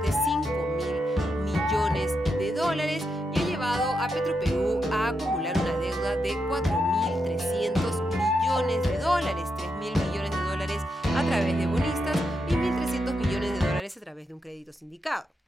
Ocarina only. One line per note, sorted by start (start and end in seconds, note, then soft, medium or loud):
0.12 0.46 A5 loud
0.47 0.82 B4 medium
0.84 1.19 B4 medium
1.18 1.53 A4 medium
1.57 1.96 A5 medium
1.94 2.28 B4 loud
2.31 2.65 B4 loud
3.78 4.14 G5 loud
4.12 4.47 B4 medium
4.48 4.87 B4 loud
4.85 5.20 A4 medium
5.24 5.62 G5 medium
5.60 5.94 B4 loud
5.95 6.30 B4 medium
6.33 6.67 A4 loud
6.69 7.09 A5 medium
7.08 7.41 B4 medium
7.42 7.76 B4 medium
7.81 8.14 A4 medium
7.81 7.86 A#4 medium
8.18 8.58 A5 loud
8.56 8.93 B4 loud
8.92 9.24 D5 medium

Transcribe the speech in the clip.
de 5 mil millones de dólares y ha llevado a Petroperú a acumular una deuda de 4.300 millones de dólares, 3 mil millones de dólares a través de bonistas y 1.300 millones de dólares a través de un crédito sindicado.